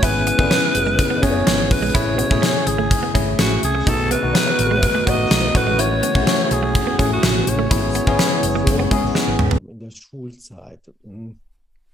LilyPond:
<<
  \new Staff \with { instrumentName = "Alto saxophone" } { \time 4/4 \key cis \minor \tempo 4 = 125 b'2~ b'8 cis''4 b'8 | cis''4. gis'4 r8 fis'8 gis'8 | a'8 b'2 dis''4 b'8 | cis''4. gis'4~ gis'16 fis'8. cis''8~ |
cis''2.~ cis''8 r8 | }
  \new Staff \with { instrumentName = "Tine electric piano" } { \time 4/4 \key cis \minor <b cis' e' gis'>8 r16 <b cis' e' gis'>4~ <b cis' e' gis'>16 r8 <b cis' e' gis'>4 r8 | <a cis' e' gis'>8 r16 <a cis' e' gis'>4~ <a cis' e' gis'>16 r8 <a cis' e' gis'>4 r8 | <a b dis' fis'>8 r16 <a b dis' fis'>4~ <a b dis' fis'>16 r8 <a b dis' fis'>4 <a cis' e' fis'>8~ | <a cis' e' fis'>8 r16 <a cis' e' fis'>4~ <a cis' e' fis'>16 r8 <a cis' e' gis'>4 r8 |
<b cis' e' gis'>8 r16 <b cis' e' gis'>4~ <b cis' e' gis'>16 r8 <b cis' e' gis'>4 r8 | }
  \new Staff \with { instrumentName = "Analog synth pad" } { \time 4/4 \key cis \minor << { <cis e'>1~ | <cis e'>1 | <dis fis'>2.~ <dis fis'>8 <e fis'>8~ | <e fis'>1 |
<cis e'>1 | } \\ { <gis b>1 | <a gis'>1 | b2.~ b8 cis'8~ | cis'1 |
<gis b>1 | } >> }
  \new Staff \with { instrumentName = "Clean electric guitar" } { \time 4/4 \key cis \minor e'16 r16 b16 r16 cis'16 r8 gis16 r16 b16 cis'16 r16 gis16 r8 gis16 | e'16 r16 b16 r16 cis'16 r8 a16 r16 b16 cis'16 r16 a16 r8 a16 | dis'16 r16 b16 r16 b16 r8 gis16 r16 a16 b16 r16 gis16 r8 gis16 | e'16 r16 b16 r16 cis'16 r8 a16 r16 b16 cis'16 r16 a16 r8 a16 |
e'16 r16 b16 r16 cis'16 r8 gis16 r16 b16 gis16 r16 gis16 r8 b16 | }
  \new Staff \with { instrumentName = "Fingered electric bass" } { \clef bass \time 4/4 \key cis \minor gis,,8. gis,,16 r8 fis,,8. r16 fis,,8 gis,,8 ais,,8 | a,,8. a,,16 r8 gis,,8. r16 gis,,8 a,,8 bis,,8 | b,,8. b,,16 r8 a,,8. r16 a,,8 b,,8 a,,8~ | a,,8. b,,16 r8 b,,8. r16 a,,8 a,,8 a,,8 |
gis,,8. gis,,16 r8 fis,,8 fis,,8 r16 gis,,16 r16 gis,,16 gis,8 | }
  \new DrumStaff \with { instrumentName = "Drums" } \drummode { \time 4/4 <hh bd>8 hh16 bd16 <hh sn>8 hh8 <hh bd>8 <hh bd>8 <hh sn>8 <hho bd>8 | <hh bd>8 hh16 bd16 <hh sn>8 hh8 <hh bd>8 <hh bd>8 <hh sn>8 hh8 | <hh bd>8 hh8 <hh sn>8 hh8 <hh bd>8 <hh bd>8 <hh sn>8 <hh bd>8 | hh8 hh16 bd16 <hh sn>8 hh8 <hh bd>8 <hh bd>8 <hh sn>8 hh8 |
<hh bd>8 hh16 bd16 <hh sn>8 hh8 <hh bd>8 <hh bd>8 sn8 toml16 tomfh16 | }
>>